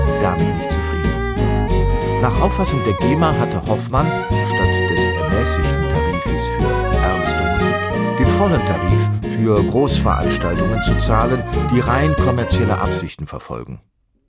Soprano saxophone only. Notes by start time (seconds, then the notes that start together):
0.05 G#4
0.70 G4
1.36 G#4
1.68 A#4
2.33 B4
2.66 C#5
2.99 A#4
3.18 G#4
3.96 A#4
5.29 G4
5.95 A#4
6.13 C#5
6.27 A#4
6.60 F#4
7.25 G#4
7.91 A#4
8.24 F4
8.43 F#4
8.56 G#4
8.76 F4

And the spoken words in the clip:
damit nicht zufrieden. Nach Auffassung der GEMA hatte Hoffmann statt des ermäßigten Tarifes für ernste Musik den vollen Tarif für Großveranstaltungen zu zahlen, die rein kommerzielle Absichten verfolgen.